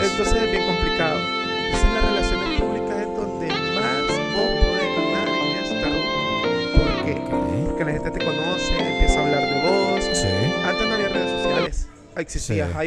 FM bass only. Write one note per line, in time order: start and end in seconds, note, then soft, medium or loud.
0.11 0.23 G1 medium
0.41 0.52 A1 medium
0.70 0.81 F2 medium
1.00 1.11 C2 medium
1.14 1.25 F2 medium
1.44 1.55 F1 medium
1.58 1.70 E1 medium
1.73 1.95 F1 loud
2.17 2.28 F1 medium
2.32 2.54 G1 medium
2.61 2.95 G1 loud
3.20 3.42 F1 medium
3.50 3.72 F1 medium
3.79 4.01 C#2 medium
4.09 4.31 D2 loud
4.53 4.64 D2 medium
4.82 4.93 F2 medium
5.12 5.23 G2 medium
5.26 5.32 D3 soft
5.41 5.52 D3 medium
5.71 5.82 A2 medium
5.85 5.96 D3 loud
6.15 6.26 D2 medium
6.29 6.40 A1 medium
6.44 6.66 A#1 loud
6.88 6.99 A#1 medium
7.03 7.25 C2 medium
7.32 7.65 C2 medium
7.91 8.13 A#1 medium
8.21 8.43 A#1 medium
8.50 8.72 E1 medium
8.79 9.01 F1 loud
9.23 9.34 F1 loud
9.53 9.64 G1 medium
9.82 9.93 A1 medium
9.97 10.03 F2 soft
10.12 10.23 F2 medium
10.41 10.52 C2 medium
10.56 10.67 F2 medium
10.85 10.96 F1 medium
11.00 11.11 E1 medium
11.15 11.37 F1 loud
11.59 11.66 F1 medium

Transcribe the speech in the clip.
Entonces es bien complicado. Entonces las relaciones públicas es donde más vos podés ganar en este rubro. ¿Por qué? Ok. Porque la gente te conoce, empieza a hablar de vos. Sí. Antes no había redes sociales, existía Sí.